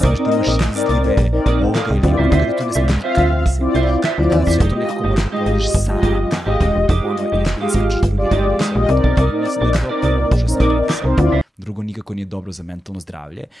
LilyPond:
<<
  \new Staff \with { instrumentName = "Clean electric guitar" } { \time 4/4 \key c \mixolydian \tempo 4 = 105 <ees' bes' d''>8 r16 <ees' bes' d''>16 r16 <ees' bes' d''>16 <ees' bes' d''>16 r8. <ees' bes' d''>16 r16 <ees' bes' d''>16 r8 <f' c'' e''>16 | <f' c'' e''>8 r16 <f' c'' e''>16 r16 <f' c'' e''>16 <f' c'' e''>16 r8. <f' c'' e''>16 r16 <f' c'' e''>16 r8 <f' c'' e''>16 | <aes ees' g'>8 r16 <aes ees' g'>16 r16 <aes ees' g'>16 <aes ees' g'>16 r8. <aes ees' g'>16 r8 <aes ees' g'>16 <aes ees' g'>16 r16 | <aes ees' g'>8 r16 <aes ees' g'>16 r16 <aes ees' g'>16 <aes ees' g'>16 r8. <aes ees' g'>16 r16 <aes ees' g'>16 r8 <ees' bes' d''>16 |
<ees' bes' d''>8 r16 <ees' bes' d''>16 r16 <ees' bes' d''>16 <ees' bes' d''>16 r8. <ees' bes' d''>16 r16 <ees' bes' d''>16 r8 <f' c'' e''>16 | }
  \new Staff \with { instrumentName = "Analog polysynth" } { \time 4/4 \key c \mixolydian << { r2 r8. <bes' g''>16 <a' f''>16 <g' ees''>8 r16 | r1 | r1 | r1 |
r1 | } \\ { r16 <c' ees' bes' d'' ees''>8. r16 <c' ees' bes' d''>8. r16 <c' ees' bes' d''>8. r8 <c' e' f' d''>8 | r16 <c' e' f' d''>8. r16 <c' f' e'' f''>8. r16 <c' e' f' d''>8. r16 <c' e' f' d''>8. | r16 <aes f' g' ees''>8. r16 <aes f' g' ees''>8. r16 <aes f' g' ees''>8. r16 <aes f' g' ees''>8. | r16 <aes f' g' ees''>8. r16 <aes f' g' f''>8. r16 <aes f' g' d''>8. r16 <aes f' g' ees''>16 <c' ees' bes' d''>8 |
r16 <c' ees' bes' d''>8. r16 <c' ees' bes' d''>8. r16 <c' ees' bes' cis'' d''>8. r16 <c' ees' bes' c''>16 <c' e' f' d''>8 | } >> }
  \new Staff \with { instrumentName = "FM bass" } { \clef bass \time 4/4 \key c \mixolydian c,16 r8 bes,,8 r16 c,8 bes,,8 bes,,8 r16 c,16 d,16 cis,16 | d,16 r8 c,8 r16 d,8 c,8 c,8 r16 d,16 ees,16 e,16 | f,,16 r8 g,,8 r16 aes,,8 g,,8 g,,8 r16 aes,,16 ees,,16 e,,16 | f,,16 r8 f,,8 r16 aes,,8 g,,8 g,,8 r16 bes,,16 c,16 b,,16 |
c,16 r8 bes,,8 r16 c,8 bes,,8 bes,,8 r16 c,16 d,16 cis,16 | }
  \new DrumStaff \with { instrumentName = "Drums" } \drummode { \time 4/4 <hh bd>8 hh8 <hc hh sn>8 hh16 hh16 <hh bd>8 <hh bd>8 <hc hh sn>8 <hh bd>8 | <hh bd>8 hh8 <hc hh sn>8 <hh bd>8 <hh bd>8 hh8 <hc hh sn>8 hh16 bd16 | <hh bd>8 hh8 <hc hh sn>8 hh16 hh16 <hh bd>8 <hh bd>8 <hc hh sn>8 <hh bd>8 | <hh bd>8 hh8 <hc hh sn>8 <hh bd>16 hh16 <hh bd>8 <hh bd>8 <hc hh sn>8 hh16 bd16 |
<hh bd>8 hh8 <hc hh sn>8 hh8 <hh bd>8 <hh bd>8 <hc hh sn>8 <hh bd>8 | }
>>